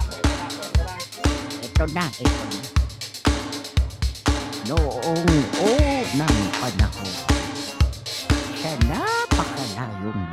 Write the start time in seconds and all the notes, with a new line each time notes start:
0.11 closed hi-hat
0.24 kick, snare, clap, closed hi-hat
0.38 closed hi-hat
0.50 closed hi-hat
0.62 closed hi-hat
0.75 kick, closed hi-hat
0.88 closed hi-hat
1.00 closed hi-hat
1.12 closed hi-hat
1.25 kick, snare, clap, closed hi-hat
1.38 closed hi-hat
1.51 closed hi-hat
1.63 closed hi-hat
1.75 kick, closed hi-hat
1.88 closed hi-hat
2.01 closed hi-hat
2.13 closed hi-hat
2.25 kick, snare, clap, closed hi-hat
2.38 closed hi-hat
2.51 closed hi-hat
2.63 closed hi-hat
2.76 kick, closed hi-hat
2.89 closed hi-hat
3.01 closed hi-hat
3.14 closed hi-hat
3.26 kick, snare, clap, closed hi-hat
3.40 closed hi-hat
3.52 closed hi-hat
3.64 closed hi-hat
3.77 kick, closed hi-hat
3.90 closed hi-hat
4.02 kick, closed hi-hat
4.15 closed hi-hat
4.27 kick, snare, clap, closed hi-hat
4.40 closed hi-hat
4.53 closed hi-hat
4.66 closed hi-hat
4.77 kick, closed hi-hat
4.91 closed hi-hat
5.03 closed hi-hat
5.16 closed hi-hat
5.28 kick, snare, clap, closed hi-hat
5.42 closed hi-hat
5.53 snare, closed hi-hat
5.65 snare, closed hi-hat
5.79 kick, closed hi-hat, crash
5.91 closed hi-hat
6.04 open hi-hat
6.16 closed hi-hat
6.29 kick, snare, clap, closed hi-hat
6.42 closed hi-hat
6.54 clap, open hi-hat
6.67 closed hi-hat
6.79 kick, closed hi-hat
6.92 closed hi-hat
7.05 open hi-hat
7.17 closed hi-hat
7.29 kick, snare, clap, closed hi-hat
7.43 closed hi-hat
7.55 open hi-hat
7.68 closed hi-hat
7.80 kick, closed hi-hat
7.93 closed hi-hat
8.06 open hi-hat
8.18 closed hi-hat
8.30 kick, snare, clap, closed hi-hat
8.44 closed hi-hat
8.56 open hi-hat
8.69 closed hi-hat
8.81 kick, closed hi-hat
8.94 closed hi-hat
9.07 open hi-hat
9.19 closed hi-hat
9.32 kick, snare, clap, closed hi-hat
9.44 closed hi-hat
9.57 open hi-hat
9.69 closed hi-hat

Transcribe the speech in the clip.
kwento na, kwento na. Ito na, ito na. Noong unang panahon, sa napakalayong